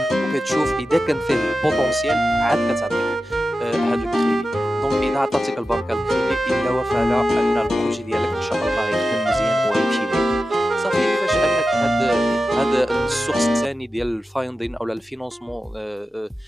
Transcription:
Already playing: D#5
0.10 G3 C4 D#4 G4 C5
0.49 G3 C4 D#4 G4
0.90 F2 A4
1.07 A#4 C5
1.29 A3 C4 D#4 F4 C5
1.70 A3 C4 D#4 F4 D#5
2.09 A#2 F5
2.49 A#3 C4 D4 F4 D5
2.90 A#3 C4 D4 F4 A#4
3.31 D#3 A#4
3.52 G#4
3.72 A#3 D4 D#4 G4
3.78 F4
3.86 G4
4.04 F4
4.13 A#3 D4 D#4 G4
4.44 A#4
4.53 G#2 G#4
4.90 G#3 C4 D#4 G4
5.32 G#3 C4 D#4 G4
5.70 F2 G4
5.90 G#4
6.09 G3 C4 F4 G4 A#4
6.30 C5
6.49 G3 C4 F4 G4 C5
6.61 G4
6.89 A#2 G#4
7.29 A#3 D4 F4 G#4
7.70 A#3 D4 F4 G#4
8.11 F2 F4 G#4
8.32 G4 A#4
8.52 C4 D#4 F4 G#4 C5
8.60 A#4 D5
8.66 G#4 C5
8.92 C4 D#4 F4 G#4 C5 D#5
9.26 D5 F5
9.30 C3 C5 E5
9.70 G4 C5
9.74 A#3 C4 E4 G4
10.11 A#3 C4 E4 G4
10.51 F2 F4 G#4
10.70 G4 A#4
10.90 G#3 C4 G#4 C5
10.95 F4 G4
11.28 C5 D#5
11.32 G#3 C4 F4 G4
11.67 D5 F5
11.73 A#2
12.08 A#4 D5
12.12 A#3 D4 F4 G#4
12.48 A#3 D4 F4 G#4
12.53 F4 G#4
12.89 G4 A#4
12.94 C3
13.10 G#4 C5
13.30 A#3 A#4 D5
13.35 C4 D#4 G4

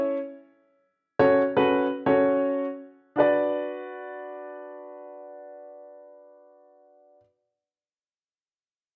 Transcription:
Already playing: C#4 E4 A4 C#5
1.19 C#4 F#4 A4 C#5
1.57 C#4 F#4 A4 B4
2.06 C#4 F#4 A4 C#5
3.16 D4 F#4 B4
3.20 D5

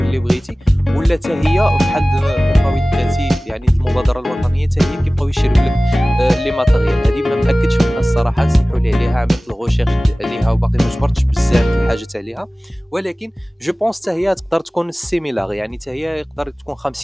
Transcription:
Already playing: F#1 F#2 E3 A#3 C#4
0.12 muted clean electric guitar stroke
0.29 snare, closed hi-hat, tambourine
0.49 muted clean electric guitar stroke, muted fingered electric bass stroke
0.67 F#1, muted clean electric guitar stroke, kick, closed hi-hat
0.87 E3 A#3 C#4
1.04 muted clean electric guitar stroke, kick, closed hi-hat
1.24 F#2 E3 A#3 C#4
1.42 F#1, muted clean electric guitar stroke, closed hi-hat
1.47 G#5
1.79 F#2 E3 A#3 C#4, snare, closed hi-hat, tambourine
2.00 F#1, muted clean electric guitar stroke
2.17 muted clean electric guitar stroke, closed hi-hat
2.23 D#5
2.37 F#1 E3 A#3 C#4
2.55 F1 F3 A3 D#4 G#4 F5, kick, closed hi-hat
2.75 F1, muted clean electric guitar stroke
2.92 F3 A3 D#4 G#4 F5, closed hi-hat
3.13 muted clean electric guitar stroke
3.30 snare, closed hi-hat, tambourine
3.49 muted fingered electric bass stroke, muted clean electric guitar stroke
3.67 F1, muted clean electric guitar stroke, kick, closed hi-hat
3.87 A3 D#4 G#4, snare
4.05 muted clean electric guitar stroke, kick, closed hi-hat
4.25 F3 A3 D#4 G#4
4.42 F1, muted clean electric guitar stroke, closed hi-hat
4.80 F3 A3 D#4 G#4, snare, closed hi-hat, tambourine
4.99 F1, muted clean electric guitar stroke
5.18 muted clean electric guitar stroke, closed hi-hat
5.37 G#1 A3 D#4 G#4
5.55 A#1 A#2 G#3 C#4 F4 F5, kick, closed hi-hat
5.75 A#1, muted clean electric guitar stroke
5.92 A#2 G#3 C#4 F4 G#5, closed hi-hat
6.13 muted clean electric guitar stroke
6.29 D#5, snare, closed hi-hat, tambourine
6.50 muted fingered electric bass stroke, muted clean electric guitar stroke
6.67 A#1 A#4, muted clean electric guitar stroke, kick, closed hi-hat
6.87 G#3 C#4 F4 G#4, snare
7.04 muted clean electric guitar stroke, kick, closed hi-hat
7.25 A#2 G#3 C#4 F4
7.42 A#1 A#4, muted clean electric guitar stroke, closed hi-hat
7.79 A#2 G#3 C#4 F4, snare, closed hi-hat, tambourine
8.00 A#1, muted clean electric guitar stroke
8.17 muted clean electric guitar stroke, closed hi-hat
8.37 D#2 G#3 C#4 F4
8.54 A#1, kick, closed hi-hat
8.74 A#1, muted clean electric guitar stroke
8.92 A#2 G#3 C#4 F4, closed hi-hat
9.12 muted clean electric guitar stroke
9.30 snare, closed hi-hat, tambourine
9.50 muted clean electric guitar stroke, muted fingered electric bass stroke
9.67 A#1, muted clean electric guitar stroke, closed hi-hat
9.87 G#3 C#4 F4, snare
10.04 muted clean electric guitar stroke, kick, closed hi-hat
10.24 A#2 G#3 C#4 F4, snare
10.41 A#1, muted clean electric guitar stroke, closed hi-hat
10.79 A#2 G#3 C#4 F4, snare, closed hi-hat, tambourine
10.99 A#1, muted clean electric guitar stroke
11.16 C2, muted clean electric guitar stroke, closed hi-hat
11.36 A#1 G#3 C#4 F4
11.54 A#1 A#2 G#3 C#4 F4 A#4, snare, floor tom, crash

